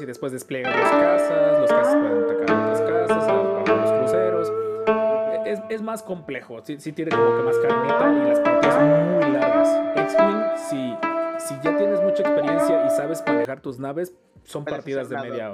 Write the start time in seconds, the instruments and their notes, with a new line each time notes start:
Already playing: koto A3
0.64 koto E5 G5
0.71 koto A#4 D5
0.77 koto A4
0.82 koto E4 G4
0.88 koto D4, shakuhachi D5
1.69 koto A#3
1.94 koto D4
2.11 shakuhachi A#4
2.48 koto A2 A3, shakuhachi A4
3.09 koto A3
3.26 koto G3, shakuhachi A4
3.31 shakuhachi G4
3.66 koto A2 A3, shakuhachi A4
4.87 koto A3
7.10 koto A#2 A#3, shakuhachi A#4
7.69 koto A#3
7.88 koto D4, shakuhachi D5
8.45 koto E4
8.63 koto D3 D4, shakuhachi D5
9.22 koto D4
9.37 shakuhachi E5
9.42 koto E4
9.97 koto G4
10.13 shakuhachi E5
10.18 koto E4
11.03 koto E4
11.64 koto D4, shakuhachi E5
11.69 shakuhachi D5
12.25 koto D4
12.42 shakuhachi E5 G5
12.47 koto E4
13.24 koto D4, shakuhachi A#4